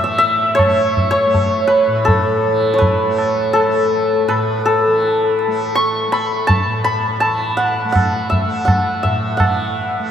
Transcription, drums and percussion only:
0.59 tabla na, tabla ge
0.97 tabla ge
1.34 tabla tin, tabla ge
2.08 tabla tin, tabla ge
2.82 tabla tin, tabla ge
3.19 tabla na
3.56 tabla na
4.29 tabla na
5.02 tabla tin
5.39 tabla na
5.76 tabla tin
6.13 tabla na
6.49 tabla tin, tabla ge
7.22 tabla na
7.96 tabla na, tabla ge
8.32 tabla ge
8.68 tabla na, tabla ge
9.04 tabla ge
9.40 tabla na, tabla ge

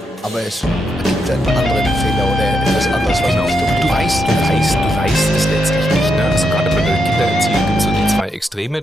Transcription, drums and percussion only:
0.23 open hi-hat
0.63 kick
1.04 snare, open hi-hat
1.45 kick
1.85 kick, open hi-hat
2.65 snare, open hi-hat
3.07 kick
3.46 open hi-hat
3.68 kick
3.88 kick
4.27 snare, open hi-hat
4.69 kick
4.89 kick
5.08 kick, crash
5.49 crash
5.90 snare, crash
6.31 kick, crash
6.71 kick, crash
7.12 crash
7.53 snare, crash
7.94 crash

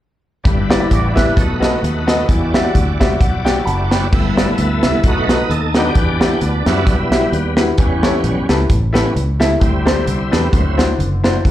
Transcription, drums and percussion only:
0.45 kick, closed hi-hat
0.70 snare, closed hi-hat
0.91 kick, closed hi-hat
1.17 kick, snare, closed hi-hat
1.37 kick, closed hi-hat
1.63 snare, closed hi-hat
1.84 closed hi-hat
2.08 snare, closed hi-hat
2.29 kick, closed hi-hat
2.54 snare, closed hi-hat
2.75 kick, closed hi-hat
3.01 kick, snare, closed hi-hat
3.21 kick, closed hi-hat
3.46 snare, closed hi-hat
3.67 closed hi-hat
3.91 snare, closed hi-hat
4.13 kick, crash
4.37 snare, closed hi-hat
4.58 closed hi-hat
4.83 snare, closed hi-hat
5.04 kick, closed hi-hat
5.29 snare, closed hi-hat
5.51 closed hi-hat
5.75 snare, closed hi-hat
5.95 kick, closed hi-hat
6.21 snare, closed hi-hat
6.41 closed hi-hat
6.66 snare, closed hi-hat
6.87 kick, closed hi-hat
7.12 snare, closed hi-hat
7.33 closed hi-hat
7.57 snare, closed hi-hat
7.78 kick, closed hi-hat
8.03 snare, closed hi-hat
8.24 closed hi-hat
8.49 snare, closed hi-hat
8.70 kick, closed hi-hat
8.95 snare, closed hi-hat
9.16 closed hi-hat
9.41 snare, closed hi-hat
9.61 kick, closed hi-hat
9.87 snare, closed hi-hat
10.07 closed hi-hat
10.33 snare, closed hi-hat
10.53 kick, closed hi-hat
10.79 snare, closed hi-hat
11.00 closed hi-hat
11.24 snare, closed hi-hat
11.45 kick, closed hi-hat

